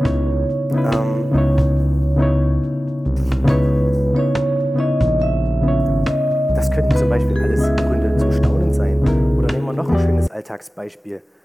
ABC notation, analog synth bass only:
X:1
M:4/4
L:1/16
Q:"Swing 16ths" 1/4=70
K:C#dor
V:1 name="Analog synth bass" clef=bass
C,,2 z4 C,,6 z2 ^B,,,2 | C,,3 z4 A,,,4 G,,, z2 ^B,,,2 | C,,8- C,,2 B,,,2 z2 E,,2 |]